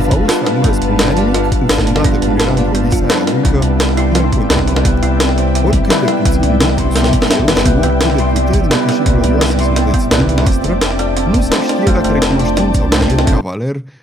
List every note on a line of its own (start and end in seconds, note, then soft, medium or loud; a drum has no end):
0.00 0.28 G3 loud
0.00 0.29 B3 medium
0.00 0.29 D4 medium
0.00 0.29 F4 medium
0.00 0.30 B4 loud
0.00 3.23 B4 medium
0.00 1.18 D5 medium
0.00 3.23 F5 medium
0.00 3.23 A5 medium
0.11 0.19 G1 medium
0.11 kick loud
0.11 closed hi-hat medium
0.20 0.28 F1 loud
0.28 0.61 G3 loud
0.28 0.62 B3 medium
0.28 0.62 D4 medium
0.28 0.46 F4 loud
0.28 0.62 F4 medium
0.28 0.62 B4 loud
0.28 snare loud
0.28 closed hi-hat medium
0.46 snare soft
0.46 closed hi-hat medium
0.62 0.80 G1 loud
0.62 1.14 G3 medium
0.62 1.14 B3 medium
0.62 0.80 B3 medium
0.62 1.15 D4 medium
0.62 1.15 F4 medium
0.62 1.15 B4 medium
0.62 kick loud
0.62 closed hi-hat medium
0.82 1.50 G1 medium
0.82 closed hi-hat medium
0.99 1.09 D4 medium
0.99 snare loud
0.99 closed hi-hat medium
1.08 snare soft
1.15 1.66 G3 medium
1.15 1.67 B3 medium
1.15 1.67 D4 medium
1.15 1.68 F4 medium
1.15 1.68 D5 medium
1.15 closed hi-hat medium
1.34 1.51 F4 loud
1.34 snare soft
1.34 closed hi-hat medium
1.52 kick loud
1.52 closed hi-hat medium
1.69 2.03 G1 loud
1.69 1.86 D4 medium
1.69 snare loud
1.69 closed hi-hat medium
1.78 kick medium
1.78 snare soft
1.86 2.02 G3 medium
1.86 2.02 B3 medium
1.86 2.02 D4 medium
1.86 2.02 F4 medium
1.86 2.03 B4 medium
1.86 closed hi-hat medium
1.96 snare medium
2.03 2.20 G1 medium
2.03 2.54 G3 medium
2.03 2.55 B3 medium
2.03 2.55 D4 medium
2.03 2.14 D4 medium
2.03 2.55 F4 medium
2.03 2.56 B4 medium
2.03 kick loud
2.03 closed hi-hat medium
2.22 2.91 G1 medium
2.22 closed hi-hat medium
2.40 snare loud
2.40 closed hi-hat medium
2.48 snare soft
2.56 3.07 G3 medium
2.56 3.07 B3 medium
2.56 3.08 D4 medium
2.56 3.08 F4 medium
2.56 3.08 D5 medium
2.56 closed hi-hat medium
2.75 2.90 B3 medium
2.75 closed hi-hat medium
2.92 3.00 G1 medium
2.92 3.09 F4 loud
2.92 kick loud
2.92 closed hi-hat medium
3.01 3.09 F1 loud
3.09 3.42 G3 loud
3.09 3.43 B3 medium
3.09 3.43 C4 medium
3.09 3.19 D4 medium
3.09 3.43 E4 medium
3.09 3.43 B4 loud
3.09 snare loud
3.09 closed hi-hat medium
3.27 13.41 D5 medium
3.27 10.43 E5 medium
3.27 10.43 G5 medium
3.27 snare soft
3.27 closed hi-hat medium
3.43 3.61 C2 loud
3.43 3.95 G3 medium
3.43 3.95 B3 medium
3.43 3.95 C4 medium
3.43 3.96 E4 medium
3.43 3.96 B4 loud
3.43 kick loud
3.43 closed hi-hat medium
3.62 4.31 C2 medium
3.62 closed hi-hat medium
3.80 3.96 B3 medium
3.80 snare loud
3.80 closed hi-hat medium
3.89 snare soft
3.96 4.47 G3 medium
3.96 4.14 E4 loud
3.96 4.48 E4 medium
3.96 4.49 C6 medium
3.96 closed hi-hat medium
4.15 4.24 C4 medium
4.15 snare soft
4.15 closed hi-hat medium
4.32 kick loud
4.32 closed hi-hat medium
4.49 4.84 C2 loud
4.49 4.82 G3 medium
4.49 4.83 C4 medium
4.49 4.83 E4 medium
4.49 4.83 B4 loud
4.49 snare loud
4.49 closed hi-hat medium
4.59 kick medium
4.59 snare soft
4.68 closed hi-hat medium
4.76 snare medium
4.83 5.01 C2 loud
4.83 5.35 G3 medium
4.83 5.35 B3 medium
4.83 5.01 B3 medium
4.83 5.36 E4 medium
4.83 5.36 B4 loud
4.83 kick loud
4.83 closed hi-hat loud
5.03 5.71 C2 medium
5.03 5.19 E4 loud
5.03 closed hi-hat medium
5.20 5.30 C4 medium
5.20 snare loud
5.20 closed hi-hat loud
5.29 snare soft
5.36 5.87 G3 medium
5.36 5.88 C4 medium
5.36 5.89 E4 medium
5.36 5.89 C5 medium
5.36 closed hi-hat medium
5.55 closed hi-hat medium
5.73 5.81 C2 medium
5.73 kick loud
5.73 closed hi-hat medium
5.82 5.90 G1 loud
5.90 6.22 G3 loud
5.90 6.23 B3 medium
5.90 6.06 B3 medium
5.90 6.24 E4 medium
5.90 6.24 B4 loud
5.90 snare loud
5.90 closed hi-hat loud
6.08 6.25 E4 loud
6.08 snare soft
6.08 closed hi-hat medium
6.24 6.41 C2 loud
6.24 6.75 G3 medium
6.24 6.35 C4 medium
6.24 6.76 E4 medium
6.24 6.77 B4 loud
6.24 kick loud
6.24 closed hi-hat loud
6.43 7.12 C2 medium
6.43 closed hi-hat medium
6.61 snare loud
6.61 closed hi-hat loud
6.69 snare soft
6.76 7.28 G3 medium
6.76 7.28 B3 medium
6.76 7.29 E4 medium
6.76 7.29 C6 medium
6.76 kick medium
6.76 closed hi-hat medium
6.96 7.11 B3 medium
6.96 snare medium
6.96 closed hi-hat loud
7.04 snare medium
7.13 kick medium
7.13 closed hi-hat medium
7.22 snare medium
7.31 7.47 B3 medium
7.31 snare medium
7.31 closed hi-hat loud
7.39 kick medium
7.47 7.56 G1 medium
7.47 7.63 G3 medium
7.47 7.63 B3 medium
7.47 7.64 C4 medium
7.47 7.64 E4 medium
7.47 7.64 B4 medium
7.47 snare loud
7.47 closed hi-hat medium
7.57 7.65 G1 loud
7.57 snare medium
7.64 7.82 C2 loud
7.64 8.16 G3 medium
7.64 8.16 B3 medium
7.64 7.82 B3 medium
7.64 8.17 E4 medium
7.64 8.17 B4 loud
7.64 kick loud
7.64 closed hi-hat loud
7.83 8.52 C2 medium
7.83 7.93 B3 loud
7.83 closed hi-hat medium
8.01 8.10 C4 medium
8.01 snare loud
8.01 closed hi-hat loud
8.10 snare soft
8.17 8.68 G3 medium
8.17 8.69 E4 medium
8.17 8.70 C6 medium
8.17 closed hi-hat medium
8.36 closed hi-hat loud
8.53 8.61 C2 medium
8.53 kick loud
8.53 closed hi-hat medium
8.62 8.70 G1 loud
8.70 9.03 G3 loud
8.70 9.04 B3 medium
8.70 8.87 B3 medium
8.70 9.04 E4 medium
8.70 9.04 B4 loud
8.70 snare loud
8.70 closed hi-hat loud
8.89 8.98 B3 loud
8.89 snare soft
8.89 closed hi-hat medium
9.05 9.22 C2 loud
9.05 9.56 G3 medium
9.05 9.16 C4 medium
9.05 9.57 E4 medium
9.05 9.57 B4 medium
9.05 kick loud
9.05 closed hi-hat medium
9.24 9.92 C2 medium
9.24 closed hi-hat medium
9.41 snare loud
9.41 closed hi-hat loud
9.50 snare soft
9.57 10.09 G3 medium
9.57 10.09 B3 medium
9.57 10.10 E4 medium
9.57 10.10 C6 medium
9.57 closed hi-hat medium
9.76 9.92 B3 medium
9.76 snare medium
9.76 closed hi-hat loud
9.94 10.03 B3 loud
9.94 kick loud
9.94 closed hi-hat medium
10.11 10.45 C2 loud
10.11 10.44 G3 medium
10.11 10.21 C4 medium
10.11 10.45 E4 medium
10.11 10.45 B4 loud
10.11 snare loud
10.11 closed hi-hat medium
10.20 kick medium
10.20 snare soft
10.29 closed hi-hat medium
10.38 snare medium
10.45 10.62 F1 loud
10.45 10.96 A3 medium
10.45 10.97 C4 medium
10.45 10.97 D4 medium
10.45 10.97 F4 medium
10.45 10.98 C5 loud
10.45 13.41 G5 medium
10.45 13.41 A5 medium
10.45 kick loud
10.45 closed hi-hat medium
10.64 11.33 F1 medium
10.64 closed hi-hat medium
10.81 10.97 A3 medium
10.81 snare loud
10.81 closed hi-hat loud
10.90 snare soft
10.98 11.49 A3 medium
10.98 11.09 A3 loud
10.98 11.49 C4 medium
10.98 11.50 D4 medium
10.98 11.50 F4 medium
10.98 11.50 D5 medium
10.98 closed hi-hat medium
11.17 11.26 C4 medium
11.17 closed hi-hat medium
11.34 11.42 F1 medium
11.34 kick loud
11.34 closed hi-hat medium
11.43 11.51 D1 loud
11.51 11.84 A3 medium
11.51 11.84 C4 medium
11.51 11.85 D4 medium
11.51 11.85 F4 medium
11.51 11.85 C5 loud
11.51 snare loud
11.51 closed hi-hat medium
11.69 snare soft
11.69 closed hi-hat medium
11.85 12.03 F1 loud
11.85 12.37 A3 medium
11.85 12.03 A3 medium
11.85 12.37 C4 medium
11.85 12.37 D4 medium
11.85 12.38 F4 medium
11.85 12.38 C5 medium
11.85 kick loud
11.85 closed hi-hat medium
12.04 12.73 F1 medium
12.04 12.14 A3 loud
12.04 closed hi-hat medium
12.22 12.31 C4 medium
12.22 snare loud
12.22 closed hi-hat medium
12.31 snare soft
12.38 12.89 A3 medium
12.38 12.90 C4 medium
12.38 12.90 D4 medium
12.38 12.90 F4 medium
12.38 12.91 D5 medium
12.38 closed hi-hat medium
12.57 snare soft
12.57 closed hi-hat medium
12.74 kick loud
12.74 closed hi-hat medium
12.83 13.26 C2 medium
12.91 13.25 A3 loud
12.91 13.25 C4 medium
12.91 13.09 C4 medium
12.91 13.25 D4 medium
12.91 13.25 F4 medium
12.91 13.26 C5 loud
12.91 snare loud
12.91 closed hi-hat medium
13.01 kick medium
13.01 snare soft
13.10 closed hi-hat medium
13.19 snare medium
13.26 13.41 F1 loud
13.26 13.41 A3 medium
13.26 13.41 C4 medium
13.26 13.37 C4 medium
13.26 13.41 D4 medium
13.26 13.41 F4 medium
13.26 13.41 C5 medium
13.26 kick loud
13.26 closed hi-hat medium